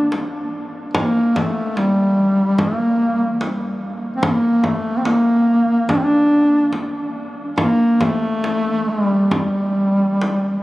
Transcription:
Already playing: D4
0.12 frame drum
0.94 A#3, frame drum
1.36 A3, frame drum
1.77 G3, frame drum
2.58 A#3, frame drum
3.41 frame drum
4.16 C4
4.23 A#3, frame drum
4.64 A3, frame drum
4.98 C4
5.05 A#3, frame drum
5.89 D4, frame drum
5.97 C4
6.03 D4
6.73 frame drum
7.58 A#3, frame drum
8.01 A3, frame drum
8.44 frame drum
8.89 G3
9.31 G3, frame drum
10.22 frame drum

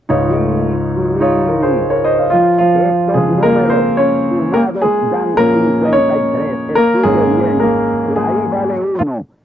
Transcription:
0.09 C#2 G#2 D#4 F4 C#5
1.20 D#4 F4 C#5
1.48 A#4
1.62 G#4 C5
1.90 A#4 C#5
2.04 C5 D#5
2.19 C#5 F5
2.30 F3 F4
2.58 F3 F4
3.14 C#3 F3 G#3 G#4
3.43 A#3 A#4
3.69 C4 C5
3.97 C#4 C#5
4.54 A#3 A#4
4.82 G#3 G#4
5.37 A#2 F3 A#3 C#4 A#4
5.85 D#5
5.93 C#4 C#5
6.75 A#3 A#4
7.03 G#2 D#3 G#3 C#4 G#4
7.60 A#3 A#4
8.16 G#3 G#4
8.99 A2 A3 F4

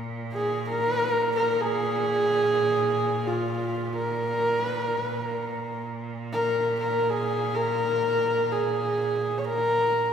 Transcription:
Already playing: A#2
0.33 G#4
0.68 A#4
1.35 A#4
1.61 G#4
3.27 F4
3.96 A#4
4.64 B4
4.82 A#4
5.02 B4
5.07 A#2
5.20 A#4
6.33 A#4
6.79 A#4
7.10 G#4
7.55 A#4
8.52 G#4
9.38 C#5
9.45 A#4

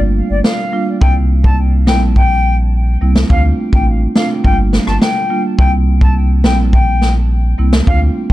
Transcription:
Already playing: G1 G3 A#3 D4 F4
0.30 G1 D5
0.44 F5, snare
0.73 G3 A#3 D4 F4
1.01 C2 G3 A#3 C4 E4 G5, kick
1.44 G3 A#3 C4 E4 A5, kick
1.87 A#1 G3 A#3 C4 E4 G5, snare
2.16 G5, kick
3.01 C2 G3 A#3 C4 E4
3.16 snare
3.30 D2 A3 C4 D4 F4 F5, kick
3.73 A1 A3 C4 D4 F4 G5, kick
4.16 A3 C4 D4 F4 F5, snare
4.44 G1 G3 A#3 D4 F4 G5, kick
4.73 snare
4.87 G1 A5, cross-stick
5.01 G5, snare
5.30 G3 A#3 D4 F4
5.58 C2 G3 A#3 C4 E4 G5, kick
6.01 G3 A#3 C4 E4 A5, kick
6.44 A#1 G3 A#3 C4 E4 G5, snare
6.73 G5, kick
7.02 snare
7.58 C2 G3 A#3 C4 E4
7.73 snare
7.87 D2 A3 C4 D4 F4 F5, kick

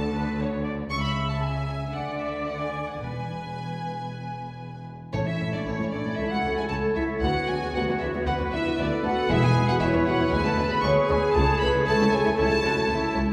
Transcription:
Already playing: D2 D3 A4 A5
0.14 B4
0.39 C#5
0.65 D5
0.90 C#2 C#3 E5 C#6
1.02 B5
1.29 A5
1.42 G#5
1.93 D2 D3 D5 F#5
2.19 E5
2.46 F#5
2.59 G#5
2.86 F#5
2.98 E1 E2 B4 G#5
5.13 A1 A2 A3 C#4 E4 C#5
5.27 E4 E5
5.39 A1 A2 A3 C#4
5.53 A2 C#4 D4 E4 D5
5.65 A1 A2 A3 C#4 C#5
5.79 A2 C#4 E4
5.91 A1 A2 A3 C#4 D4 D5
6.05 A2 C#4 E4
6.16 C#2 E4 A4 E5
6.20 A3
6.29 C#2 F#4 F#5
6.34 C#4 E4
6.44 C#2 A3 C#4
6.57 C#2 C#4 E4 G#4 G#5
6.69 C#2 A3 A4 A5
6.95 C#2 A3 C#4 E4 E5
7.20 D2 B3 D4 F#4 F#5
7.48 D2 B3 D4 G#4 G#5
7.62 D2 B3 F#4
7.74 D2 B3 F#5
7.78 F#4
7.88 D2 B3 F#4
7.99 D2 B3 D4 E4 E5
8.14 D2 B3 F#4
8.26 D2 B3 F#4 B4 F#5
8.39 D2 B3 F#4
8.52 D2 B3 D4 E4 E5
8.65 D2 B3 F#4
8.79 D2 B3 D4 A4 D5
9.03 D2 B3 D4 F#4 F#5
9.29 E1 E2 G#3 E4 G#4 E5
9.43 G#4 G#5
9.56 E1 E2 G#3 B3
9.68 E2 B3 E4 F#4 F#5
9.80 E1 E2 G#3 E4 C#5 E5
9.92 E2 B3 E4
10.05 E1 E2 G#3 B3 F#4 F#5
10.09 F#5
10.19 E2 B3 E4
10.31 D2 G#3 B3 G#4 B4 G#5
10.44 D2 B3 E4 A4 A5
10.57 D2 G#3 D4
10.69 D2 B3 E4 B4 B5
10.81 D2 G#3 B3 G#4 C#5 C#6
10.85 C#6
11.06 D2 G#3 D4 G#5
11.11 D2 G#4 G#5
11.32 C#2 A3 A5
11.36 C#2 A4 C#5 A5
11.60 C#2 A3 C#4 B4 B5
11.74 C#2 A3 E4
11.87 C#2 A3 A4 A5
12.01 C#2 A3 E4
12.11 C#2 A3 C#4 G#5
12.15 G#4
12.25 C#2 A3 E4
12.37 C#2 A3 E4 A4 A5
12.50 C#2 A3 E4
12.63 C#2 A3 C#4 F#4
12.75 C#2 A3 E4
12.87 C#2 A3 E4
13.14 C#2 A3 C#4

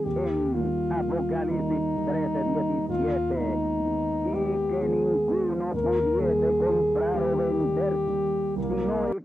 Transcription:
0.05 D#2 G4
0.54 D#3 G3 A#3 F4
1.01 D#3 G3 A#3
1.50 D#3 G3 A#3 D#4
1.96 D#3 G3 A#3
2.42 D#3 G3 A#3
2.89 D#2 F4
3.37 D#3 G#3 B3 D#4
3.85 D#3 G#3 B3
4.34 D#3 G#3 B3 G4
4.81 D#3 G#3 B3 G#4
5.27 D#3 G#3 B3
5.74 D#2 A#4
6.20 D#3 G3 A#3 G#4
6.67 D#3 G3 A#3
7.13 D#3 G3 A#3 G4
7.60 D#3 G3 A#3
8.07 D#3 G3 A#3
8.56 C2 A#3
9.09 D#3 G3 C4

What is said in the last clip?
en Apocalipsis 13, 17. Y que ninguno pudiese comprar o vender, sino el